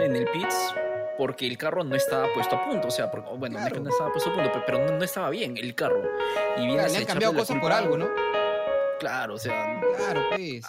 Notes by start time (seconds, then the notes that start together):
Already playing: C#5
0.11 A#4
0.27 A#4
0.43 F#4 F#5
0.76 D#5
1.91 C#5
2.08 A#4
2.24 A#4
2.40 F#4 F#5
2.74 D#5
3.89 B4
4.06 G#4
4.22 A#4
4.38 G#4 D#5
4.72 C#5
5.87 B4
6.04 G#4
6.20 A#4
6.36 G#4 D#5
6.69 C#5
7.52 D#4
7.85 B4
8.01 G#4
8.17 A#4
8.34 G#4 D#5
8.67 C#5
9.49 D#4
9.82 B4
9.98 G#4
10.16 A#4
10.31 G#4 D#5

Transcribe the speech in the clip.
en el pits porque el carro no estaba puesto a punto. O sea, porque- bueno, no Claro. estaba puesto a punto, pero, pero no, no estaba bien el carro. Y viene Claro, le han cambiado cosas por algo, ¿no? Claro, o sea, Claro, pues.